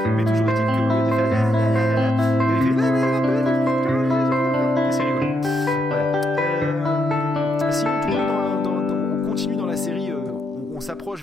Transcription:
X:1
M:6/8
L:1/16
Q:3/8=44
K:G
V:1 name="Clean electric guitar"
A,, E c C E c A,, E c C E c | C, E c D E c C, E c D E c | D, G B D G B D, E A D E A | [G,B,DGA]12 |]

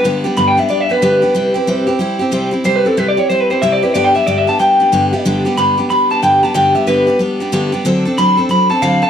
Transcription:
X:1
M:4/4
L:1/8
Q:"Swing" 1/4=185
K:G
V:1 name="Clean electric guitar"
z2 (3b g e (3d e B B2- | B4 z4 | (3c B A (3B d ^c (3=c B c (3e d B | (3d g e (3d e a g4 |
z2 b z b a g a | g e B2 z4 | z2 b z b a =f a |]
V:2 name="Steel-string acoustic guitar"
[G,,D,G,B,DG] [G,B,DG] [G,,D,G,B,DG] [G,B,DG] [G,B,DG] [G,B,DG] [G,,D,G,B,DG] [G,B,DG] | [C,G,CEG] [CEG] [C,G,CEG] [CEG] [G,CEG] [CEG] [C,G,CEG] [CEG] | [C,G,CEG] [CEG] [C,G,CEG] [CEG] [G,CEG] [CEG] [C,G,CEG] [CEG] | [G,,D,G,B,DG] [G,B,DG] [G,,D,G,B,DG] [G,B,DG] [G,B,DG] [G,B,DG] [G,,D,G,B,DG] [G,B,DG] |
[G,,D,G,B,DG] [G,B,DG] [G,,D,G,B,DG] [G,B,DG] [G,B,DG] [G,B,DG] [G,,D,G,B,DG] [G,B,DG] | [G,,D,G,B,DG] [G,B,DG] [G,,D,G,B,DG] [G,B,DG] [G,B,DG] [G,B,DG] [G,,D,G,B,DG] [G,B,DG] | [D,F,CDA] [CDA] [D,F,CDA] [CDA] [F,CDA] [CDA] [D,F,CDA] [CDA] |]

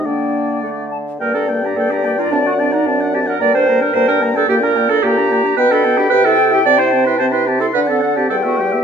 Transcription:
X:1
M:2/4
L:1/16
Q:1/4=110
K:Gm
V:1 name="Oboe"
d6 z2 | g b g b g b g b | a ^f a f a f a f | b g b g b g b g |
g b g b g b g b | [K:Ador] g b g b g e g e | a c' a c' a c' a c' | f a f a g e g e |]
V:2 name="Flute"
g4 ^f2 a2 | d8- | d8 | B8 |
d4 b4 | [K:Ador] g8- | g6 z2 | f4 g4 |]
V:3 name="Clarinet"
B,4 A,2 z2 | B A2 G A G2 F | D ^F D E D2 G B | d c2 B c B2 A |
G B2 A G4 | [K:Ador] B A2 G B A2 G | d c2 B c B G A | B A2 G A F G2 |]
V:4 name="French horn"
D4 z4 | B, D B, D B, D B, D | C D C D C D C D | B, D B, D B, D B, D |
B, D B, D B, D B, D | [K:Ador] B, D B, D G E G E | C E C E C E C E | D C D C G, B, G, B, |]
V:5 name="Bassoon" clef=bass
D,4 D,4 | G,,4 G,,4 | ^F,,4 F,,4 | G,,4 G,,4 |
B,,4 B,,4 | [K:Ador] B,,4 C,4 | C,4 C,4 | D,4 E,,4 |]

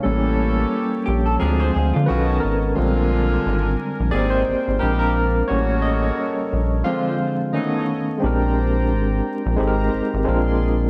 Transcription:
X:1
M:4/4
L:1/16
Q:"Swing 16ths" 1/4=88
K:Bbmix
V:1 name="Analog synth pad"
[B,G=A^c]8 [D,_A,F=c]4 [=B,^c^d=a]4 | [DBa]8 [A,cg]4 [B,Bd]4 | [G,=AB^c]8 [D,_A,F=c]4 [=B,=A^c^d]4 | [cdgb]8 [Gcb]4 [Adc']4 |]
V:2 name="Clean electric guitar"
z6 G =A B c _A F2 z3 | z16 | z16 | z16 |]
V:3 name="Tine electric piano"
_d6 z6 =B2 _B2- | B8 d c3 B B3 | ^c2 e6 f6 z2 | [A,CDGB]8 [A,CEG=AB]4 [_A,CDFB]4 |]
V:4 name="Tine electric piano"
[G,B,^C]6 z2 [F,A,=C]2 z2 [^D,^C=A]4 | [D,G,A,C]8 [B,CG]2 z2 [A,CD]2 z2 | [G,B,^C]6 z2 [F,A,=C]4 [^D,=A,^C]2 z2 | z16 |]
V:5 name="Saxophone section"
[=E,^C=A]6 z2 [F,D_A]2 z2 [^D,C^F]2 z2 | [D,CF]6 z2 [E,CA]2 z2 [G,EG]2 z2 | [^C,B,^F]6 z2 [D,=C=F]2 z2 [=A,,^F,^D]2 z2 | z16 |]
V:6 name="Analog synth bass" clef=bass
=A,,,4 z2 B,,,2 D,,2 D,, D, =B,,,2 _A,,,2 | B,,,4 A,,,2 z B,,, A,,,2 A,,, A,,, B,,,4 | =A,,,4 z2 B,,,2 z8 | B,,,4 A,,,2 z B,,, A,,,2 A,,, A,,, B,,,4 |]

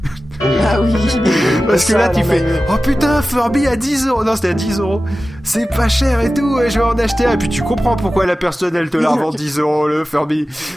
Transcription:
X:1
M:4/4
L:1/8
Q:"Swing" 1/4=116
K:Fmix
V:1 name="Grand piano"
z4 z [^F,_C=EA] z2 | z3 [G,CFA] z [G,CFc] z2 | [K:F] z4 z d e _d | d e f g ^g f e d |]
V:2 name="Grand piano"
z8 | z8 | [K:F] z [G,A,E]3 z4 | [F,A,D]4 [F,^G,D]4 |]
V:3 name="Saxophone section"
z [A,=E^Fd]2 [A,EF_c]2 [^F,^CEA]2 [_A,CE_c] | [B,EGc]4 z4 | [K:F] z8 | z8 |]
V:4 name="Upright bass" clef=bass
D,,2 ^C,,2 D,,2 =E,,2 | C,,2 B,,,2 F,,2 E,, z | [K:F] F,,2 E,,2 D,, z C,,2 | =B,,,2 A,,,2 E,,,2 ^G,,,2 |]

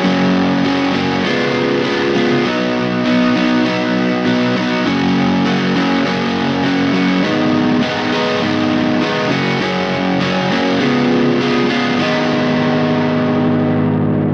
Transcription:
X:1
M:4/4
L:1/8
Q:1/4=101
K:G#m
V:1 name="Overdriven electric guitar" clef=bass
[F,,C,F,A,C]2 [F,,C,F,A,C] [F,,C,F,A,C] [C,G,B,^E]2 [C,G,B,E] [C,G,B,E] | [B,,F,B,D]2 [B,,F,B,D] [B,,F,B,D] [B,,F,B,D]2 [B,,F,B,D] [B,,F,B,D] | [F,,C,F,A,C]2 [F,,C,F,A,C] [F,,C,F,A,C] [F,,C,F,A,C]2 [F,,C,F,A,C] [F,,C,F,A,C] | [G,,D,G,B,D]2 [G,,D,G,B,D] [G,,D,G,B,D] [G,,D,G,B,D]2 [G,,D,G,B,D] [F,,C,F,A,C] |
[F,,C,F,A,C]2 [F,,C,F,A,C] [F,,C,F,A,C] [C,G,B,^E]2 [C,G,B,E] [C,G,B,E] | [G,,D,G,B,D]8 |]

